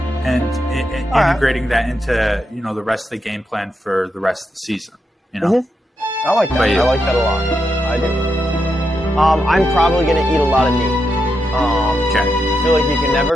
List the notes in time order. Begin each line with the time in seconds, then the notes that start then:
Already playing: D2 D3 A3 C4 D4 F4 C5
0.40 D4 F4 C5
0.92 A1
6.00 A4 A5
6.50 C2 C3 E3 C4 G4 B4 G5
7.01 G3 F5 F6
7.51 E4 E5 E6
8.02 G3 E5 E6
8.53 E4 A4
9.03 C2 G3
9.55 A1 C3 G4 G5
10.06 C2 G3 A4 A5
10.56 B1 B2 D3 B3 B4 B5
11.08 G3 A4 A5
11.28 C6
11.35 B4 B5
11.59 D4
12.10 G3
12.60 B3 A4
13.12 G1 G3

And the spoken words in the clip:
and i i- All right. integrating that into you know the rest of the game plan for the rest of the season. You know. I like that. I like that a lot. I do. Um, I'm probably going to eat a lot of meat. Um, Okay. I feel like you can never